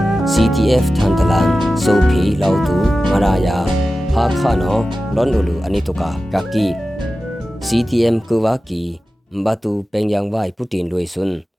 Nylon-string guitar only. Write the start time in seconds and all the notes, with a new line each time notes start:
Already playing: E3 G3 C#4
0.37 F#3 B3 C#4
0.78 F#3 B3 C#4
1.19 A2
1.39 F#3 B3 C#4
1.80 F#3 B3 C#4
2.01 D3 F#3 B3 C#4
2.43 F#3 B3
2.84 A2
3.04 F#3 B3
3.65 D3 F#3 A3 C#4
4.28 F#3 A3 C#4
4.49 A2
4.69 F#3 A3 C#4
5.31 D3 F#3 A3 C#4
5.95 F#3 A3 C#4
6.15 A2
6.58 F#3 A3 C#4
6.99 B2 E3 A3 D4
7.61 E3 A3 D4
7.82 F#2
8.02 E3 A3 D4
8.64 B2 E3 A3 D4
9.26 E3 A3 D4
9.45 F#2
9.88 E3 A3 D4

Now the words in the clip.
CTF ทันตลันโซพีลาวตู มารายาฮาคานอลอนอุลูอันิตุกากากี CTM กวากี บาตูเป็งยังไวพุตินรวยซุน